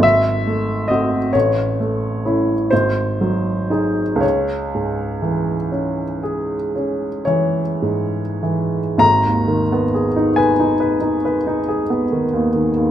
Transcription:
X:1
M:9/8
L:1/16
Q:3/8=43
K:C#m
V:1 name="Upright piano"
e4 d2 c6 ^B6 | c12 c6 | [K:G#m] a6 g12 |]
V:2 name="Upright piano"
G,,,2 A,2 [^B,F]2 A,,,2 A,2 [CE]2 G,,,2 F,2 [DG]2 | C,,2 G,,2 E,2 C2 G2 C2 E,2 G,,2 E,2 | [K:G#m] G,,, D,, D, B, G D B D B D B D G B, D, D,, D, D,, |]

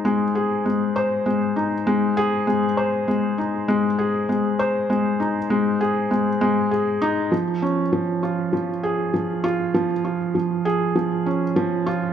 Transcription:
X:1
M:4/4
L:1/8
Q:1/4=99
K:Ab
V:1 name="Felt piano"
A, A A, c A, E A, A | A, c A, E A, A A, c | A, E A, A A, A, A E | F, D F, F F, A F, F |
F, F F, A F, D F, F |]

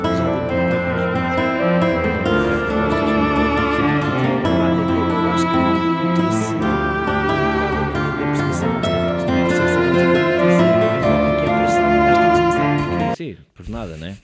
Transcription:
X:1
M:5/4
L:1/16
Q:1/4=137
K:F
V:1 name="Clarinet"
A2 d2 c4 B2 c4 d2 c4 | B4 A12- A2 z2 | z16 z4 | z16 z2 A2- |
A2 d2 c4 B2 c4 d2 e4 | d4 f12- f2 z2 |]
V:2 name="Viola"
C16- C4 | D16- D4 | E16- E4 | G16- G2 z2 |
F16- F4 | F16- F4 |]
V:3 name="Nylon-string guitar"
E4 C2 D4 C2 E4 E2 A,2 | F4 D2 E4 D2 F4 F2 B,2 | E4 C2 D4 C2 E4 E2 A,2 | F4 D2 E4 D2 F4 F2 B,2 |
e4 C2 D4 C2 e4 E2 A,2 | F4 D2 F4 D2 F4 F2 B,2 |]
V:4 name="Cello" clef=bass
F,,2 z2 F,,3 F,,2 z F,,2 z2 F,3 E,,3 | D,,2 z2 D,,3 D,,2 z D,,2 z2 D,3 C,3 | F,,2 z2 F,,3 F,,2 z F,,2 z2 F,3 A,,3 | D,,2 z2 D,,3 D,,2 z D,,2 z2 D,3 F,,3 |
F,,2 z2 F,,3 F,,2 z F,,2 z2 F,3 A,,3 | D,,2 z2 D,,3 D,,2 z D,,2 z2 D,3 F,,3 |]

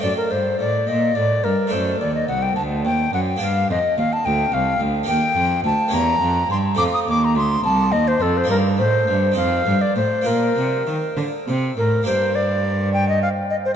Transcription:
X:1
M:6/8
L:1/16
Q:3/8=70
K:Gm
V:1 name="Flute"
d B c2 d2 e2 d2 B2 | c2 d e ^f g a2 g2 f2 | f2 e2 f a g2 f2 z2 | [K:Bb] g4 a2 b4 c'2 |
d' e' d' b c'2 a2 e c A c | B2 c4 f3 d c2 | B6 z4 B2 | [K:Gm] c2 d4 g e f2 e c |]
V:2 name="Harpsichord"
[A,DA]12 | [A,DA]12 | [B,DG]12 | [K:Bb] [B,EG]6 [B,^CG]6 |
[A,CF]12 | [B,EB]6 [CEA]6 | [B,DF]12 | [K:Gm] [B,DG]12 |]
V:3 name="Harpsichord" clef=bass
^F,,2 G,,2 A,,2 B,,2 A,,2 G,,2 | ^F,,2 E,,2 C,,2 D,,2 E,,2 F,,2 | G,,2 F,,2 E,,2 D,,2 C,,2 D,,2 | [K:Bb] E,,2 F,,2 D,,2 =E,,2 F,,2 G,,2 |
F,,2 E,,2 D,,2 C,,2 E,,2 F,,2 | G,,2 A,,2 G,,2 F,,2 G,,2 A,,2 | B,,2 C,2 E,2 D,2 C,2 A,,2 | [K:Gm] G,,12 |]
V:4 name="Cello" clef=bass
^F,,2 G,,2 A,,2 B,,2 A,,2 G,,2 | ^F,,2 E,,2 C,,2 D,,2 E,,2 F,,2 | G,,2 F,,2 E,,2 D,,2 C,,2 D,,2 | [K:Bb] E,,2 F,,2 D,,2 =E,,2 F,,2 G,,2 |
F,,2 E,,2 D,,2 C,,2 E,,2 F,,2 | G,,2 A,,2 G,,2 F,,2 G,,2 A,,2 | B,,2 C,2 E,2 D,2 C,2 A,,2 | [K:Gm] G,,12 |]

